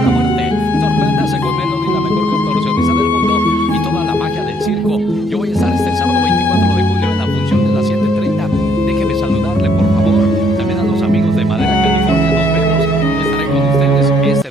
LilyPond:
<<
  \new Staff \with { instrumentName = "Violin" } { \time 3/4 \key cis \minor \tempo 4 = 63 fis''8 gis''4 bis''8 bis''4 | cis'''4 gis''4 r4 | aes''4. b'8 bis'4 | bis'4 cis''4. r8 |
fis''8 e''4 dis''8 cis''4 | }
  \new Staff \with { instrumentName = "Grand piano" } { \clef bass \time 3/4 \key cis \minor dis,16 fis'16 gis16 dis16 cis16 dis16 fis'16 e'16 fis'16 gis16 dis16 gis16 | e,16 gis'16 gis16 e16 dis16 e16 gis'16 fis'16 gis'16 gis16 e16 gis16 | f,16 aes'16 ces'16 f16 fis,16 fis'16 a16 cis16 gis,16 fis'16 gis16 dis16 | cis,16 e'16 gis16 gis,16 fis,16 gis,16 e'16 dis'16 e'16 gis16 gis,16 gis16 |
cis,16 gis'16 cis'16 gis'16 a'16 gis'16 cis'16 gis'16 cis'16 gis'16 cis'16 gis16 | }
  \new Staff \with { instrumentName = "Cello" } { \clef bass \time 3/4 \key cis \minor r4 fis4 fis4 | r4 gis4 gis4 | ces'4 a4 fis4 | r4 e8 gis8 fis8 e8 |
fis8 e4 dis8 cis4 | }
>>